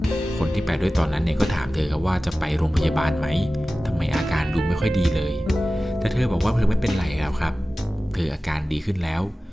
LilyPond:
<<
  \new Staff \with { instrumentName = "Clean electric guitar" } { \time 6/8 \key a \dorian \tempo 4. = 44 r2. | r4. e'16 fis'16 a'16 c''8. | r2. | }
  \new Staff \with { instrumentName = "Tine electric piano" } { \time 6/8 \key a \dorian <a e' g' c''>2. | <d c' fis' c'' e''>2. | <g fis' a' b' e''>2. | }
  \new Staff \with { instrumentName = "Analog synth bass" } { \clef bass \time 6/8 \key a \dorian a,,4 c,4. dis,8 | d,4 a,,2 | g,,4 b,,4. gis,,8 | }
  \new DrumStaff \with { instrumentName = "Drums" } \drummode { \time 6/8 <cymc bd>4 <hh bd>8 <hh sn>4 hh8 | <hh bd>4 hh8 <hh sn>4 <hh bd>8 | <hh bd>4 <hh bd>8 <hh sn>4 hh8 | }
>>